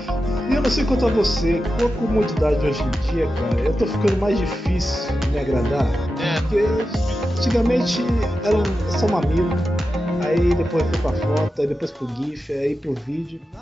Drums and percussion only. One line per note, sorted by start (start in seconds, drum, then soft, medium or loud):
0.66 clap loud
1.80 clap loud
2.37 kick loud
2.94 kick loud
2.94 clap loud
3.51 kick loud
4.08 kick loud
4.08 clap loud
4.66 kick loud
5.23 kick loud
5.23 clap loud
5.80 kick loud
6.37 kick loud
6.37 clap loud
6.94 kick loud
6.94 crash medium
7.08 closed hi-hat medium
7.37 closed hi-hat medium
7.51 kick loud
7.51 clap loud
7.65 closed hi-hat medium
7.94 closed hi-hat medium
8.09 kick loud
8.23 closed hi-hat medium
8.51 closed hi-hat medium
8.65 kick loud
8.65 clap loud
8.80 closed hi-hat medium
9.08 closed hi-hat medium
9.23 kick loud
9.37 closed hi-hat medium
9.65 closed hi-hat medium
9.80 kick loud
9.80 clap loud
9.94 closed hi-hat medium
10.23 closed hi-hat medium
10.37 kick loud
10.51 closed hi-hat medium
10.80 closed hi-hat medium
10.94 kick medium
10.94 clap loud
11.08 closed hi-hat medium
11.37 closed hi-hat medium